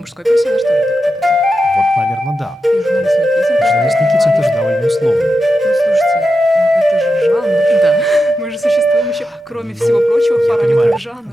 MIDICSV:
0, 0, Header, 1, 2, 480
1, 0, Start_track
1, 0, Tempo, 398142
1, 304, Time_signature, 3, 2, 24, 8
1, 13234, End_track
2, 0, Start_track
2, 0, Title_t, "Recorder"
2, 0, Program_c, 0, 74
2, 304, Note_on_c, 0, 70, 73
2, 528, Note_off_c, 0, 70, 0
2, 540, Note_on_c, 0, 72, 70
2, 760, Note_off_c, 0, 72, 0
2, 767, Note_on_c, 0, 74, 74
2, 999, Note_on_c, 0, 72, 69
2, 1017, Note_off_c, 0, 74, 0
2, 1230, Note_off_c, 0, 72, 0
2, 1238, Note_on_c, 0, 74, 81
2, 1310, Note_off_c, 0, 74, 0
2, 1473, Note_on_c, 0, 77, 88
2, 1730, Note_on_c, 0, 79, 90
2, 1748, Note_off_c, 0, 77, 0
2, 1831, Note_on_c, 0, 81, 76
2, 1849, Note_off_c, 0, 79, 0
2, 1907, Note_on_c, 0, 79, 87
2, 1925, Note_off_c, 0, 81, 0
2, 2705, Note_off_c, 0, 79, 0
2, 3178, Note_on_c, 0, 70, 83
2, 3407, Note_off_c, 0, 70, 0
2, 3429, Note_on_c, 0, 72, 85
2, 3653, Note_off_c, 0, 72, 0
2, 3671, Note_on_c, 0, 74, 91
2, 3901, Note_on_c, 0, 72, 85
2, 3920, Note_off_c, 0, 74, 0
2, 4136, Note_on_c, 0, 74, 95
2, 4154, Note_off_c, 0, 72, 0
2, 4360, Note_on_c, 0, 77, 89
2, 4378, Note_off_c, 0, 74, 0
2, 4604, Note_on_c, 0, 76, 103
2, 4622, Note_off_c, 0, 77, 0
2, 5316, Note_off_c, 0, 76, 0
2, 5323, Note_on_c, 0, 74, 86
2, 5385, Note_on_c, 0, 76, 69
2, 5403, Note_off_c, 0, 74, 0
2, 5458, Note_on_c, 0, 74, 83
2, 5477, Note_off_c, 0, 76, 0
2, 5566, Note_on_c, 0, 72, 89
2, 5584, Note_off_c, 0, 74, 0
2, 5802, Note_off_c, 0, 72, 0
2, 5809, Note_on_c, 0, 70, 74
2, 6022, Note_off_c, 0, 70, 0
2, 6030, Note_on_c, 0, 70, 87
2, 6278, Note_on_c, 0, 72, 92
2, 6296, Note_off_c, 0, 70, 0
2, 6515, Note_off_c, 0, 72, 0
2, 6522, Note_on_c, 0, 74, 85
2, 6747, Note_off_c, 0, 74, 0
2, 6754, Note_on_c, 0, 72, 82
2, 6989, Note_on_c, 0, 74, 90
2, 7007, Note_off_c, 0, 72, 0
2, 7244, Note_on_c, 0, 77, 81
2, 7263, Note_off_c, 0, 74, 0
2, 7479, Note_off_c, 0, 77, 0
2, 7487, Note_on_c, 0, 76, 93
2, 8216, Note_on_c, 0, 74, 81
2, 8234, Note_off_c, 0, 76, 0
2, 8452, Note_on_c, 0, 72, 83
2, 8470, Note_off_c, 0, 74, 0
2, 8702, Note_on_c, 0, 70, 73
2, 8720, Note_off_c, 0, 72, 0
2, 8935, Note_off_c, 0, 70, 0
2, 8943, Note_on_c, 0, 74, 92
2, 10014, Note_off_c, 0, 74, 0
2, 10404, Note_on_c, 0, 74, 81
2, 10843, Note_off_c, 0, 74, 0
2, 11822, Note_on_c, 0, 70, 86
2, 13169, Note_on_c, 0, 81, 69
2, 13187, Note_off_c, 0, 70, 0
2, 13234, Note_off_c, 0, 81, 0
2, 13234, End_track
0, 0, End_of_file